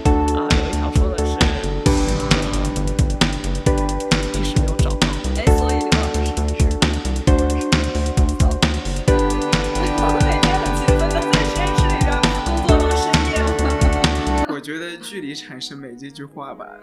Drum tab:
CC |----------------|x---------------|----------------|----------------|
HH |x-x-x-x-x-x-x-x-|xxxxxxxxxxxxxxxx|xxxxxxxxxxxxxxxx|xxxxxxxxxxxxxxxx|
SD |----o-------o---|----o-------o---|----o-------o---|----o-------o---|
BD |o---o---o---o---|o---------o-----|o-------o-o-----|o---------o-----|

CC |----------------|----------------|----------------|----------------|
HH |xxxxxxoxxxxxxxox|xxxxxxxxxxxxxxxx|xxxxxxxxxxxxxxxx|xxxxxxxxxxxxxxxx|
SD |----o-------o---|----o-------o---|----o-------o---|----o-------o---|
BD |o-------o-o-----|o---------o-----|o-------o-o-----|o---------o-----|